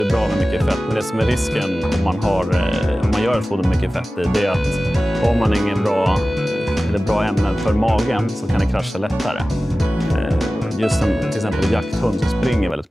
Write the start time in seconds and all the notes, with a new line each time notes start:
Already playing: B4
0.09 A1 C#3 A3 B3 C#4 E4 F#4 B4 C#5, kick, closed hi-hat, crash, tambourine
0.30 snare, closed hi-hat
0.40 A3 C#4 E4 F#4 B4, kick, closed hi-hat
0.60 A1 G#4, kick, closed hi-hat
0.70 C#4 F#4 B4, muted slap bass stroke, snare, clap, closed hi-hat, tambourine
0.91 A2, closed hi-hat
1.01 A4, closed hi-hat, tambourine
1.21 A1 C#4 F#4 B4, kick, closed hi-hat
1.31 D2 D3 F#3 A3 D4 E4 F#4 B4, kick, closed hi-hat, tambourine
1.51 D3, closed hi-hat
1.61 closed hi-hat, tambourine
1.82 D2 E4 F#4 B4, closed hi-hat
1.92 E2, snare, clap, closed hi-hat, tambourine
2.12 closed hi-hat
2.22 A1 A3 C#4 E4 F#4 B4, open hi-hat, tambourine
2.42 closed hi-hat
2.52 A1 C#4 F#4 B4, kick, closed hi-hat, tambourine
2.73 snare, closed hi-hat
2.83 A3 C#4 E4 F#4 B4, kick, closed hi-hat
3.03 A2, kick, closed hi-hat
3.13 C#4 F#4 B4, muted slap bass stroke, snare, clap, closed hi-hat, tambourine
3.33 A2, closed hi-hat
3.43 closed hi-hat, tambourine
3.63 B1 C#4 F#4 B4, kick, closed hi-hat
3.73 B1 A3 D4, kick, closed hi-hat, tambourine
3.94 B2, closed hi-hat
4.04 closed hi-hat, tambourine
4.24 B1 D4 A4 C#5, closed hi-hat
4.34 B4, snare, clap, closed hi-hat, tambourine
4.54 D2, kick, closed hi-hat
4.64 F#1 A3 C#4 D4 F#4 B4, open hi-hat, tambourine
4.85 E1, closed hi-hat
4.94 A1 A3 C#4 E4 F#4 B4 C#5, kick, closed hi-hat, tambourine
5.15 snare, closed hi-hat
5.24 A3 C#4 E4 F#4 C#5, kick, closed hi-hat
5.45 A1 G#4, kick, closed hi-hat
5.55 C#4 F#4 B4, muted slap bass stroke, snare, clap, closed hi-hat, tambourine
5.75 A2, closed hi-hat
5.86 A4, closed hi-hat, tambourine
6.06 A1 C#4 F#4 B4, kick, closed hi-hat
6.16 D2 D3 F#3 A3 D4 E4 F4 B4, kick, closed hi-hat, tambourine
6.23 F#4
6.37 D3, closed hi-hat
6.47 closed hi-hat, tambourine
6.67 D2 E4 F#4 B4, closed hi-hat
6.77 E2, snare, clap, closed hi-hat, tambourine
6.97 closed hi-hat
7.07 A1 C#3 A3 C#4 E4 F#4 B4, open hi-hat, tambourine
7.27 closed hi-hat
7.37 A1 C#4 F#4 B4, kick, closed hi-hat, tambourine
7.58 snare, closed hi-hat
7.68 A3 C#4 E4 F#4 B4, kick, closed hi-hat
7.88 A2, kick, closed hi-hat
7.98 C#4 F#4 B4, muted slap bass stroke, snare, clap, closed hi-hat, tambourine
8.18 A2, closed hi-hat
8.29 open hi-hat, tambourine
8.49 B1 C#4 F#4 B4, kick, closed hi-hat
8.58 B1 A3 C#4 D4, kick, closed hi-hat, tambourine
8.79 B2, closed hi-hat
8.90 closed hi-hat, tambourine
9.09 B1 D4 A4 C#5, closed hi-hat
9.20 snare, clap, closed hi-hat, tambourine
9.40 D2, kick, closed hi-hat
9.50 F#1 A3 C#4 D4 F#4 B4, open hi-hat, tambourine
9.70 E1, closed hi-hat
9.79 A1 A3 C#4 E4 F#4 B4, kick, closed hi-hat, tambourine
10.00 snare, closed hi-hat
10.10 A3 C#4 E4 F#4 B4, kick, closed hi-hat
10.31 A1, kick, closed hi-hat
10.40 C#4 F#4 B4, snare, clap, closed hi-hat, tambourine
10.61 A2, closed hi-hat
10.71 closed hi-hat, tambourine
10.83 E5
10.91 A1 C#4 F#4 B4, kick, closed hi-hat
11.00 D2 D3 F#3 A3 B3 D4 E4 F#4 B4 C#5, kick, closed hi-hat, tambourine
11.22 D3, closed hi-hat
11.32 closed hi-hat, tambourine
11.51 D2 E4 F#4 B4, closed hi-hat
11.62 E2, snare, clap, closed hi-hat, tambourine
11.82 closed hi-hat
11.90 A1 C#3 A3 B3 C#4 E4 F#4 B4, open hi-hat, tambourine
12.13 closed hi-hat
12.22 A1 C#4 F#4 B4, kick, closed hi-hat, tambourine
12.43 snare, closed hi-hat
12.52 A3 C#4 E4 F#4 B4, kick, closed hi-hat